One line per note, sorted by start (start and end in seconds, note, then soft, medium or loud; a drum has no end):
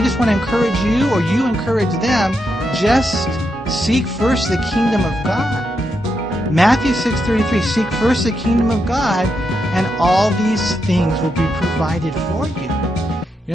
0.00 0.15 C#2 medium
0.00 0.10 C#4 medium
0.00 0.10 G#4 medium
0.00 0.23 A#4 medium
0.07 0.32 F#3 medium
0.07 0.30 G#3 medium
0.07 0.31 C#4 medium
0.07 0.32 F#4 medium
0.07 snare soft
0.07 high conga loud
0.21 0.42 E2 medium
0.21 0.47 B4 medium
0.21 snare soft
0.21 closed hi-hat medium
0.21 claves medium
0.21 shekere medium
0.33 0.46 B3 soft
0.33 0.46 C#4 soft
0.33 0.46 G#4 soft
0.33 kick medium
0.33 high conga medium
0.47 0.72 D#3 medium
0.47 0.63 F#3 medium
0.47 0.63 B3 medium
0.47 0.64 G#4 medium
0.47 0.97 C#5 loud
0.47 muted clean electric guitar stroke medium
0.47 kick medium
0.47 closed hi-hat medium
0.47 shekere soft
0.61 0.74 G#3 medium
0.61 0.75 C#4 medium
0.61 0.75 F#4 medium
0.61 snare medium
0.73 0.95 G#1 loud
0.73 0.87 F#3 medium
0.73 0.86 D#4 medium
0.73 0.85 A#4 medium
0.73 muted clean electric guitar stroke medium
0.73 kick medium
0.73 closed hi-hat medium
0.73 low conga medium
0.73 claves medium
0.73 shekere medium
0.86 1.12 C#3 medium
0.86 0.99 B3 soft
0.86 1.00 D#4 soft
0.86 1.00 A#4 medium
0.86 kick medium
0.86 snare soft
1.00 1.11 G#2 medium
1.00 1.17 F#3 medium
1.00 1.17 B3 medium
1.00 1.17 D#4 medium
1.00 1.17 A#4 medium
1.00 1.50 B4 medium
1.00 snare medium
1.00 closed hi-hat soft
1.00 high conga medium
1.00 shekere soft
1.14 1.34 G#2 loud
1.14 1.26 D#3 medium
1.14 snare medium
1.14 closed hi-hat soft
1.14 high conga medium
1.14 claves medium
1.27 1.51 A#3 medium
1.27 1.51 B3 medium
1.27 1.52 F#4 medium
1.27 closed hi-hat medium
1.27 shekere medium
1.40 1.52 B3 soft
1.40 1.53 A#4 medium
1.53 1.78 D#3 medium
1.53 1.70 F#3 medium
1.53 1.70 B3 medium
1.53 1.70 D#4 medium
1.53 1.70 A#4 medium
1.53 kick medium
1.53 open hi-hat medium
1.53 high conga medium
1.53 low conga medium
1.53 claves medium
1.53 shekere soft
1.66 1.87 G#2 medium
1.66 closed hi-hat medium
1.80 2.05 F#3 medium
1.80 2.09 A#3 loud
1.80 2.09 B3 medium
1.80 2.10 F#4 loud
1.80 closed hi-hat medium
1.80 shekere medium
1.94 2.06 D#4 medium
1.94 2.06 A#4 medium
1.94 muted clean electric guitar stroke soft
1.94 claves medium
2.06 2.27 F#1 medium
2.06 2.23 F#3 medium
2.06 2.20 G#3 medium
2.06 2.23 B3 medium
2.06 2.23 D#4 medium
2.06 2.23 A#4 medium
2.06 2.39 C#5 loud
2.06 snare soft
2.06 closed hi-hat soft
2.06 shekere soft
2.20 muted clean electric guitar stroke medium
2.20 high conga medium
2.33 2.54 G#2 medium
2.33 closed hi-hat medium
2.33 claves medium
2.33 shekere loud
2.38 2.65 D#5 medium
2.47 2.76 A#3 medium
2.47 2.60 B3 soft
2.47 2.77 B3 medium
2.47 2.60 D#4 soft
2.47 2.60 A#4 medium
2.47 kick medium
2.47 high conga medium
2.51 2.77 F#4 medium
2.60 2.84 D#3 medium
2.60 2.76 F#3 medium
2.60 2.77 B3 medium
2.60 2.77 D#4 medium
2.60 2.77 A#4 medium
2.60 3.14 E5 loud
2.60 kick medium
2.60 closed hi-hat medium
2.60 shekere soft
2.73 snare medium
2.73 closed hi-hat medium
2.73 high conga medium
2.86 3.07 E1 loud
2.86 3.00 F#3 medium
2.86 3.00 B3 medium
2.86 3.00 C#4 medium
2.86 2.99 G#4 medium
2.86 muted clean electric guitar stroke medium
2.86 kick medium
2.86 closed hi-hat medium
2.86 low conga medium
2.86 claves medium
2.86 shekere medium
3.00 3.12 C#4 soft
3.00 3.13 G#4 soft
3.00 muted clean electric guitar stroke soft
3.00 kick medium
3.13 3.24 E2 medium
3.13 3.29 F#3 medium
3.13 3.36 G#3 medium
3.13 3.29 B3 medium
3.13 3.30 C#4 medium
3.13 3.37 C#4 medium
3.13 3.37 F#4 medium
3.13 3.30 G#4 medium
3.13 3.63 C#5 medium
3.13 snare medium
3.13 closed hi-hat medium
3.13 high conga loud
3.13 shekere soft
3.26 3.48 E2 medium
3.26 3.39 D#3 medium
3.26 snare medium
3.26 closed hi-hat medium
3.26 claves medium
3.38 3.64 C#3 medium
3.38 closed hi-hat medium
3.38 shekere medium
3.53 3.64 B3 soft
3.53 3.65 C#4 soft
3.53 3.65 G#4 medium
3.65 3.91 D#3 medium
3.65 3.82 F#3 medium
3.65 3.95 G#3 medium
3.65 3.82 B3 medium
3.65 3.82 C#4 medium
3.65 3.95 C#4 medium
3.65 3.96 F#4 medium
3.65 3.83 G#4 medium
3.65 kick medium
3.65 open hi-hat medium
3.65 high conga medium
3.65 low conga medium
3.65 claves medium
3.65 shekere soft
3.81 4.01 E2 medium
3.81 snare soft
3.93 4.17 F#3 medium
3.93 snare soft
3.93 closed hi-hat medium
3.93 shekere medium
4.05 4.18 C#4 soft
4.05 4.18 G#4 soft
4.05 muted clean electric guitar stroke soft
4.05 claves medium
4.18 4.41 C#2 medium
4.18 4.35 F#3 medium
4.18 4.32 G#3 medium
4.18 4.35 B3 medium
4.18 4.35 C#4 medium
4.18 4.36 G#4 medium
4.18 4.47 E5 medium
4.18 closed hi-hat medium
4.18 shekere soft
4.32 4.57 F#3 medium
4.32 4.55 G#3 medium
4.32 4.56 C#4 medium
4.32 4.56 F#4 medium
4.32 snare soft
4.32 high conga loud
4.45 4.66 E2 medium
4.45 4.71 F#5 medium
4.45 closed hi-hat medium
4.45 claves medium
4.45 shekere loud
4.59 4.70 B3 soft
4.59 4.71 C#4 soft
4.59 4.71 G#4 medium
4.59 kick medium
4.59 high conga medium
4.71 4.96 D#3 medium
4.71 4.88 B3 medium
4.71 4.88 C#4 medium
4.71 4.89 G#4 medium
4.71 5.22 G#5 loud
4.71 muted clean electric guitar stroke medium
4.71 kick medium
4.71 closed hi-hat soft
4.71 shekere soft
4.85 4.99 G#3 medium
4.85 4.99 C#4 medium
4.85 4.99 E4 medium
4.85 snare medium
4.97 5.19 G#1 loud
4.97 5.11 B2 medium
4.97 5.12 F#3 medium
4.97 5.12 B3 medium
4.97 5.10 D#4 medium
4.97 5.10 A#4 medium
4.97 kick medium
4.97 snare soft
4.97 closed hi-hat medium
4.97 low conga medium
4.97 claves medium
4.97 shekere medium
5.11 5.35 C#3 medium
5.11 5.23 B3 soft
5.11 5.24 D#4 soft
5.11 5.24 A#4 soft
5.11 kick medium
5.24 5.36 G#2 medium
5.24 5.41 F#3 medium
5.24 5.41 B3 medium
5.24 5.42 D#4 medium
5.24 5.42 A#4 medium
5.24 5.75 F#5 medium
5.24 snare medium
5.24 closed hi-hat soft
5.24 high conga medium
5.24 shekere soft
5.37 5.59 G#2 medium
5.37 5.50 D#3 medium
5.37 snare medium
5.37 closed hi-hat soft
5.37 claves medium
5.51 5.75 C#3 medium
5.51 5.75 A#3 medium
5.51 5.76 B3 medium
5.51 5.76 F#4 medium
5.51 closed hi-hat medium
5.51 shekere medium
5.64 5.76 B3 soft
5.64 5.77 D#4 soft
5.64 5.78 A#4 medium
5.78 6.02 D#3 medium
5.78 5.94 F#3 medium
5.78 5.94 B3 medium
5.78 5.95 D#4 medium
5.78 5.95 A#4 medium
5.78 kick medium
5.78 snare soft
5.78 open hi-hat medium
5.78 high conga medium
5.78 low conga medium
5.78 claves medium
5.78 shekere soft
5.92 6.13 G#2 medium
5.92 closed hi-hat soft
6.04 6.29 F#3 medium
6.04 6.34 A#3 loud
6.04 6.34 B3 medium
6.04 6.35 G#4 loud
6.04 closed hi-hat medium
6.04 shekere medium
6.17 6.29 B3 soft
6.17 6.30 D#4 medium
6.17 6.31 A#4 medium
6.17 claves medium
6.30 6.53 F#1 medium
6.30 6.47 F#3 medium
6.30 6.44 G#3 medium
6.30 6.47 B3 medium
6.30 6.48 D#4 medium
6.30 6.48 A#4 medium
6.30 snare soft
6.30 closed hi-hat soft
6.30 shekere soft
6.46 6.69 F#3 medium
6.46 high conga medium
6.58 6.79 G#2 medium
6.58 7.35 B4 medium
6.58 closed hi-hat medium
6.58 claves medium
6.58 shekere medium
6.71 7.00 A#3 medium
6.71 6.84 B3 soft
6.71 7.01 B3 medium
6.71 6.84 D#4 soft
6.71 7.01 F#4 medium
6.71 6.85 A#4 soft
6.71 kick medium
6.71 snare soft
6.71 high conga medium
6.84 7.09 D#3 medium
6.84 7.01 F#3 medium
6.84 7.01 B3 medium
6.84 7.02 D#4 medium
6.84 7.02 A#4 medium
6.84 kick medium
6.84 closed hi-hat soft
6.84 shekere soft
6.99 snare medium
6.99 closed hi-hat soft
7.10 7.32 E1 medium
7.10 7.24 B2 medium
7.10 7.25 F#3 medium
7.10 7.25 B3 medium
7.10 7.25 C#4 medium
7.10 7.24 G#4 medium
7.10 kick loud
7.10 closed hi-hat medium
7.10 low conga medium
7.10 claves medium
7.10 shekere medium
7.25 7.49 C#3 medium
7.25 7.38 B3 soft
7.25 7.38 C#4 soft
7.25 7.38 G#4 soft
7.25 kick medium
7.37 7.48 E2 medium
7.37 7.54 F#3 medium
7.37 7.61 G#3 medium
7.37 7.55 B3 medium
7.37 7.61 C#4 medium
7.37 7.55 C#4 medium
7.37 7.62 F#4 medium
7.37 7.55 G#4 medium
7.37 7.68 C#5 loud
7.37 snare medium
7.37 closed hi-hat medium
7.37 high conga medium
7.37 shekere soft
7.51 7.72 E2 medium
7.51 7.64 D#3 medium
7.51 snare medium
7.51 closed hi-hat soft
7.51 claves medium
7.64 7.88 C#3 medium
7.64 7.91 B4 medium
7.64 snare soft
7.64 closed hi-hat medium
7.64 shekere medium
7.78 7.90 B3 soft
7.78 7.91 C#4 soft
7.78 7.91 G#4 medium
7.91 8.16 D#3 medium
7.91 8.07 F#3 medium
7.91 8.20 G#3 medium
7.91 8.07 B3 medium
7.91 8.08 C#4 medium
7.91 8.21 C#4 medium
7.91 8.21 F#4 medium
7.91 8.08 G#4 medium
7.91 8.17 B4 loud
7.91 kick medium
7.91 open hi-hat medium
7.91 high conga medium
7.91 low conga medium
7.91 claves medium
7.91 shekere soft
8.04 8.25 E2 medium
8.04 low conga medium
8.17 8.42 F#3 medium
8.17 closed hi-hat medium
8.17 shekere medium
8.31 8.43 B3 soft
8.31 8.43 C#4 medium
8.31 8.43 G#4 medium
8.31 snare soft
8.31 claves medium
8.44 8.65 C#2 medium
8.44 8.60 F#3 medium
8.44 8.56 G#3 medium
8.44 8.61 B3 medium
8.44 8.61 C#4 medium
8.44 8.61 G#4 medium
8.44 snare soft
8.44 closed hi-hat medium
8.44 shekere soft
8.57 8.81 F#3 medium
8.57 8.81 G#3 medium
8.57 8.81 C#4 medium
8.57 8.82 F#4 loud
8.57 high conga medium
8.70 8.92 E2 medium
8.70 closed hi-hat medium
8.70 claves medium
8.70 shekere medium
8.84 8.96 B3 soft
8.84 8.96 C#4 soft
8.84 kick medium
8.84 high conga medium
8.97 9.21 D#3 medium
8.97 9.14 B3 medium
8.97 9.14 C#4 medium
8.97 9.14 G#4 medium
8.97 kick medium
8.97 closed hi-hat soft
8.97 shekere soft
9.11 9.25 G#3 medium
9.11 9.25 C#4 medium
9.11 9.26 F#4 medium
9.11 snare medium
9.23 9.45 G#1 loud
9.23 9.36 B2 medium
9.23 9.38 F#3 medium
9.23 9.38 B3 medium
9.23 9.38 D#4 medium
9.23 9.37 A#4 medium
9.23 10.00 B4 medium
9.23 kick medium
9.23 closed hi-hat medium
9.23 low conga medium
9.23 claves medium
9.23 shekere medium
9.37 9.61 C#3 medium
9.37 9.51 B3 soft
9.37 9.51 D#4 soft
9.37 9.52 A#4 medium
9.37 kick medium
9.49 9.62 G#2 medium
9.49 9.67 F#3 medium
9.49 9.68 B3 medium
9.49 9.68 D#4 medium
9.49 snare medium
9.49 closed hi-hat medium
9.49 high conga loud
9.49 shekere soft
9.53 9.68 A#4 medium
9.63 9.85 G#2 loud
9.63 9.75 D#3 medium
9.63 snare medium
9.63 closed hi-hat soft
9.63 claves medium
9.76 10.01 C#3 medium
9.76 10.00 A#3 medium
9.76 10.01 B3 medium
9.76 10.01 F#4 medium
9.76 closed hi-hat medium
9.76 shekere medium
9.91 10.05 B3 soft
9.91 10.05 D#4 soft
9.91 10.04 A#4 medium
10.03 10.28 D#3 medium
10.03 10.21 F#3 medium
10.03 10.21 B3 medium
10.03 10.21 D#4 medium
10.03 10.21 A#4 medium
10.03 10.34 C#5 loud
10.03 kick medium
10.03 open hi-hat medium
10.03 high conga medium
10.03 low conga medium
10.03 claves medium
10.03 shekere soft
10.17 10.38 G#2 medium
10.17 closed hi-hat medium
10.29 10.54 F#3 medium
10.29 10.59 A#3 medium
10.29 10.60 B3 medium
10.29 10.60 F#4 medium
10.29 10.57 B4 medium
10.29 closed hi-hat medium
10.29 shekere medium
10.43 10.57 B3 soft
10.43 10.56 D#4 soft
10.43 10.57 A#4 soft
10.43 claves medium
10.56 10.77 F#1 medium
10.56 10.73 F#3 medium
10.56 10.69 G#3 medium
10.56 10.74 B3 medium
10.56 10.73 D#4 medium
10.56 10.74 A#4 medium
10.56 10.74 B4 medium
10.56 closed hi-hat soft
10.56 shekere soft
10.70 10.94 F#3 medium
10.70 snare soft
10.70 high conga loud
10.83 11.04 G#2 medium
10.83 snare soft
10.83 closed hi-hat medium
10.83 claves medium
10.83 shekere medium
10.96 11.26 A#3 medium
10.96 11.10 B3 soft
10.96 11.26 B3 medium
10.96 11.26 C#4 loud
10.96 11.10 D#4 soft
10.96 11.10 A#4 medium
10.96 kick medium
10.96 high conga medium
11.09 11.34 D#3 medium
11.09 11.26 F#3 medium
11.09 11.27 B3 medium
11.09 11.27 D#4 medium
11.09 11.27 A#4 medium
11.09 kick medium
11.09 closed hi-hat soft
11.09 shekere soft
11.22 snare medium
11.22 closed hi-hat soft
11.35 11.57 E1 loud
11.35 11.48 B2 medium
11.35 11.50 F#3 medium
11.35 11.51 B3 medium
11.35 11.50 C#4 medium
11.35 11.49 G#4 medium
11.35 11.61 C#5 medium
11.35 kick medium
11.35 closed hi-hat medium
11.35 low conga medium
11.35 claves medium
11.35 shekere medium
11.49 11.73 C#3 medium
11.49 11.63 B3 soft
11.49 11.63 C#4 soft
11.49 11.64 G#4 medium
11.49 kick medium
11.62 11.73 E2 medium
11.62 11.79 F#3 medium
11.62 11.86 G#3 medium
11.62 11.80 B3 medium
11.62 11.80 C#4 medium
11.62 11.87 C#4 medium
11.62 11.87 F#4 medium
11.62 11.80 G#4 medium
11.62 11.78 B4 loud
11.62 snare medium
11.62 closed hi-hat soft
11.62 high conga loud
11.62 shekere soft
11.76 11.97 E2 loud
11.76 11.88 D#3 medium
11.76 snare medium
11.76 closed hi-hat medium
11.76 high conga medium
11.76 claves medium
11.88 12.13 C#3 medium
11.88 closed hi-hat medium
11.88 high conga medium
11.88 shekere medium
12.02 12.17 B3 soft
12.02 12.15 C#4 medium
12.02 12.16 G#4 medium
12.14 12.40 D#3 medium
12.14 12.32 F#3 medium
12.14 12.44 G#3 medium
12.14 12.44 C#4 medium
12.14 12.32 C#4 medium
12.14 12.45 D#4 medium
12.14 12.33 G#4 medium
12.14 kick medium
12.14 open hi-hat medium
12.14 high conga medium
12.14 low conga medium
12.14 claves medium
12.14 shekere soft
12.29 12.50 E2 medium
12.43 muted clean electric guitar stroke medium
12.43 snare soft
12.43 shekere medium
12.55 12.68 B3 soft
12.55 12.68 C#4 medium
12.55 12.69 G#4 medium
12.55 snare medium
12.55 claves medium
12.68 12.90 C#2 medium
12.68 12.85 F#3 medium
12.68 12.82 G#3 medium
12.68 12.85 B3 medium
12.68 12.85 C#4 medium
12.68 12.86 G#4 medium
12.68 12.94 G#5 medium
12.68 snare medium
12.68 shekere soft
12.83 13.07 F#3 medium
12.83 13.06 G#3 medium
12.83 13.06 C#4 medium
12.83 13.06 F#4 medium
12.83 snare medium
12.83 high conga loud
12.96 13.17 E2 medium
12.96 13.21 F#5 medium
12.96 snare medium
12.96 claves medium
12.96 shekere loud
13.09 13.22 B3 soft
13.09 13.22 C#4 soft
13.09 13.22 G#4 medium
13.09 snare medium
13.09 high conga medium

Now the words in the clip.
just want to encourage you, or you encourage them, just seek first the kingdom of God. Matthew 6:33 Seek first the kingdom of God and all these things will be provided for you. You